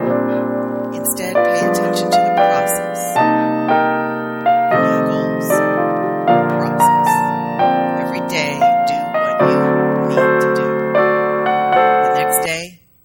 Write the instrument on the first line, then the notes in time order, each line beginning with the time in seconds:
grand piano
0.00 A#2 G3
0.06 C4
0.10 D4
1.35 F4 B4 D5
1.61 G2 F3 G#3 B3
2.12 F5
2.37 B4 D5 G5
3.15 C3 G3 A#3 D#5 A5
3.20 D#4
3.68 A#4 D#5 G5
4.46 F5
4.71 F2 C3 D#3 G3 G4 A4 D#5
4.75 A3 C4
5.50 D#4 G4 A4 D5
5.77 F4
6.02 G4
6.27 A#2 D3 F3 A#3 A#4 D5 F5
6.80 A#5
7.06 A5
7.58 F3 C4 D5 G5
8.61 F5
9.14 D#5
9.40 D2 D3 F#3 C4 F#4 A4 D5
10.17 F#4 A4 C5
10.95 F#4 A4 D5
11.46 F#5
11.72 A4 C5 F#5